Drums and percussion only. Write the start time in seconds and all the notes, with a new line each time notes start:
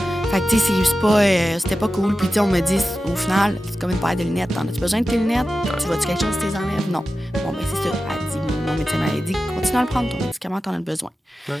0.24 kick, closed hi-hat
0.53 kick, snare, closed hi-hat
0.80 kick, closed hi-hat
1.09 snare, closed hi-hat
1.37 closed hi-hat
1.65 kick, snare, closed hi-hat
1.94 closed hi-hat
2.22 snare, closed hi-hat
2.50 kick, closed hi-hat
2.79 kick, snare, closed hi-hat
3.07 kick, closed hi-hat
3.21 closed hi-hat
3.35 snare, closed hi-hat
3.64 closed hi-hat
3.92 kick, snare, closed hi-hat
4.21 closed hi-hat
4.50 snare, closed hi-hat
4.78 kick, closed hi-hat
5.07 kick, snare, closed hi-hat
5.35 kick, closed hi-hat
5.49 closed hi-hat
5.63 snare, closed hi-hat
5.92 closed hi-hat
6.20 kick, snare, closed hi-hat
6.49 closed hi-hat
6.78 snare, closed hi-hat
7.06 kick, closed hi-hat
7.35 kick, snare, closed hi-hat
7.63 kick, closed hi-hat
7.93 snare, closed hi-hat
8.20 closed hi-hat
8.49 kick, snare, closed hi-hat
8.77 kick, closed hi-hat
8.93 snare
9.07 snare, closed hi-hat
9.34 kick, closed hi-hat
9.63 kick, snare, closed hi-hat
9.91 kick, closed hi-hat
10.20 snare, closed hi-hat